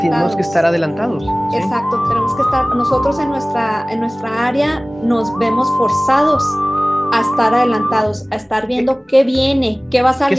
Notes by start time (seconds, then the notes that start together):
Already playing: G2 D3 G5
0.82 G2 D3
1.28 A5
1.74 C6
1.78 A#5
1.83 C6
1.92 D6
2.21 C6
2.36 D#6
2.53 D6
2.66 D#6
2.78 D6
2.90 C6
3.05 A#5
3.15 A5
5.20 A#5
5.35 D6
5.43 C6
6.12 D6
6.36 D#6
6.51 D6
6.73 D#6
7.04 D6
7.13 C6
7.32 D6
7.83 G2 D3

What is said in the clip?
Tenemos que estar adelantados. Exacto, tenemos que estar, nosotros en nuestra, en nuestra área nos vemos forzados a estar adelantados, a estar viendo qué, viene, qué va a salir.